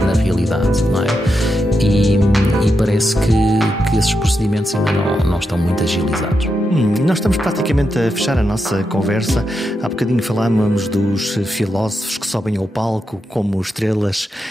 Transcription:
Already playing: C3 A3 G4 A4 C5
0.00 A3 C4 E4 G4 B4, cabasa
0.14 A2, kick, cabasa
0.32 cabasa
0.46 B4, cabasa
0.62 A1 A3 C4 E4 G4 B4, cabasa
0.77 A1, cabasa
0.95 cabasa
1.03 D5
1.09 C5, clap, cabasa
1.27 A1, kick, cabasa
1.39 A3 C4 E4 G4 B4, cabasa
1.58 cabasa
1.71 A1, cabasa
1.90 cabasa
2.04 cabasa
2.21 C2 A3 C4 E4 G4 B4, kick, cabasa
2.35 clap, cabasa
2.53 A3 C4 E4 G4 B4, cabasa
2.67 A2, kick, cabasa
2.85 cabasa
2.99 cabasa
3.15 A1 A3 C4 E4 G4 B4, cabasa
3.30 A1 G5, kick, cabasa
3.48 cabasa
3.62 clap, cabasa
3.79 A1, cabasa
3.93 cabasa
4.11 cabasa
4.24 F3 G#3 D#4, kick, cabasa
4.43 cabasa
4.56 cabasa
4.73 G#3 D#4 F4 G4 C5, cabasa
4.88 clap, cabasa
5.05 G#3 D#4 F4 G4 C5, cabasa
5.19 kick, cabasa
5.37 cabasa
5.51 cabasa
5.68 G#3 D#4 F4 G4 C5, cabasa
5.82 cabasa
6.00 cabasa
6.14 clap, cabasa
6.31 kick, cabasa
6.45 G#3 D#4 F4 G4 C5, cabasa
6.63 cabasa
6.76 F4, cabasa
6.95 cabasa
7.09 cabasa
7.26 G#3 D#4 F4 G4 C5, kick, cabasa
7.40 clap, cabasa
7.57 G#3 D#4 F4 G4 C5, cabasa
7.72 kick, cabasa
7.90 cabasa
8.04 cabasa
8.19 G#3 D#4 F4 G4 C5, cabasa
8.35 kick, cabasa
8.53 cabasa
8.66 clap, cabasa
8.84 cabasa
8.96 G#3 D#4 F4 G4 D5, cabasa
9.16 cabasa
9.27 C3 A3 C4 E4 G4 B4, kick, snare
9.32 B4

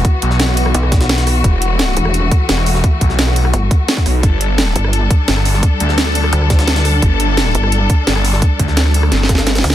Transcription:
Already playing: E3 B3 F#4
0.05 kick, closed hi-hat
0.22 B1, closed hi-hat
0.31 snare
0.40 snare, closed hi-hat
0.48 cross-stick
0.57 closed hi-hat, open hi-hat
0.66 cross-stick
0.74 B1, closed hi-hat
0.83 cross-stick
0.92 kick, snare, closed hi-hat
1.01 snare, closed hi-hat
1.09 snare, closed hi-hat
1.18 snare, closed hi-hat
1.27 cross-stick, closed hi-hat, open hi-hat
1.44 E1 A3, kick, closed hi-hat
1.62 closed hi-hat
1.79 snare, closed hi-hat
1.88 cross-stick
1.97 E1, closed hi-hat
2.05 cross-stick
2.14 closed hi-hat
2.31 kick, closed hi-hat
2.49 E1, snare, closed hi-hat
2.58 cross-stick
2.66 closed hi-hat, open hi-hat
2.75 snare
2.84 kick, closed hi-hat
3.01 B1, kick, closed hi-hat
3.10 snare
3.19 snare, closed hi-hat
3.27 cross-stick
3.36 closed hi-hat, open hi-hat
3.45 cross-stick
3.54 G1, closed hi-hat
3.71 kick, closed hi-hat
3.88 snare, closed hi-hat
3.97 kick, snare
4.06 B1, cross-stick, closed hi-hat, open hi-hat
4.23 G1 G3 D4 A4, kick, closed hi-hat
4.41 closed hi-hat
4.58 snare, closed hi-hat
4.67 cross-stick
4.76 G1, closed hi-hat
4.84 cross-stick
4.93 closed hi-hat
5.11 kick, closed hi-hat
5.28 G1, snare, closed hi-hat
5.37 cross-stick
5.45 closed hi-hat, open hi-hat
5.54 snare
5.63 kick, closed hi-hat
5.80 D2, closed hi-hat
5.89 snare
5.98 snare, closed hi-hat
6.07 cross-stick
6.15 closed hi-hat, open hi-hat
6.24 cross-stick
6.33 D2, closed hi-hat
6.41 cross-stick
6.50 kick, snare, closed hi-hat
6.59 snare, closed hi-hat
6.67 snare, closed hi-hat
6.76 snare, closed hi-hat
6.85 cross-stick, closed hi-hat, open hi-hat
7.02 G1, kick, closed hi-hat
7.20 closed hi-hat
7.37 snare, closed hi-hat
7.46 cross-stick
7.55 G1, closed hi-hat
7.63 cross-stick
7.72 closed hi-hat
7.90 kick, closed hi-hat
8.07 G1, snare, closed hi-hat
8.16 cross-stick
8.25 closed hi-hat, open hi-hat
8.33 snare
8.42 kick, closed hi-hat
8.59 D2, kick, closed hi-hat
8.68 snare
8.77 snare, closed hi-hat
8.86 cross-stick
8.94 closed hi-hat, open hi-hat
9.03 cross-stick
9.12 G1, snare, closed hi-hat
9.23 snare
9.29 kick, snare, closed hi-hat
9.35 snare
9.38 snare, closed hi-hat
9.47 snare, closed hi-hat
9.55 snare, closed hi-hat
9.58 snare
9.64 D2, snare, closed hi-hat, open hi-hat
9.70 snare

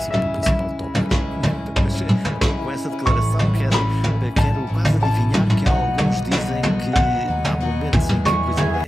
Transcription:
Already playing: E2 B2 E3 G#3 B3 G#4
0.11 C#2 C#3 E3 G#3 C#4 E4 E5, mid tom
0.43 E5, kick, floor tom
0.47 E4
0.80 G#3
0.94 G#3 C#4 E4, floor tom, mid tom
1.09 C#2 C#3 E3 G#3 C#4 E4, kick, snare
1.43 E3 G#3 C#4 E4, floor tom, mid tom
1.76 C#2 G#2 E4, kick, floor tom
1.92 G#3 C#4 E4
2.08 E3 G#3 C#4 E4, mid tom
2.25 floor tom
2.41 C#3 E3 G#3 C#4 E4, kick, snare
2.57 G#3 C#4 E4
2.73 C#3
2.90 G#3 C#4 E4
3.06 A1 A2 E3 A3 C#4 E4 A4 E5 C#6, kick, floor tom
3.38 E3 A3 C#4 E4, floor tom
3.54 A3 C#4 E4
3.70 A2 E3 A3 C#4 E4, snare
3.74 B5
4.02 E3 A3 C#4 E4, floor tom
4.36 A1 A5, kick, floor tom
4.52 A3 C#4 E4
4.67 A1 E3 A3 C#4 E4
4.85 floor tom
5.00 A2 E3 A3 C#4 E4 A5
5.33 E3 A3 C#4 E4, floor tom, mid tom
5.49 A3 C#4 E4, mid tom
5.65 B1 B2 F#3 B3 D#4 F#4 D#5 F#5, kick, floor tom
5.98 F#3 B3 D#4 F#4, floor tom
6.14 B3 D#4 F#4
6.31 B2 F#3 B3 D#4 F#4, snare
6.62 F#3 B3 D#4 F#4, floor tom
6.93 B1 F#5, kick, floor tom
7.10 B3 D#4 F#4
7.28 D#2 F#3 B3 D#4 F#4
7.45 floor tom
7.60 B2 F#3 B3 D#4 F#4
7.92 E2 E3 G#3 B3 E4 G#4 E5, kick, floor tom, mid tom
8.09 E3 G#3 B3 G#4, mid tom
8.25 E2 B2 E3 G#3 B3 G#4 E5 C#6, floor tom
8.57 E3 G#3 B3 G#4, floor tom
8.73 E3 G#3 B3 G#4

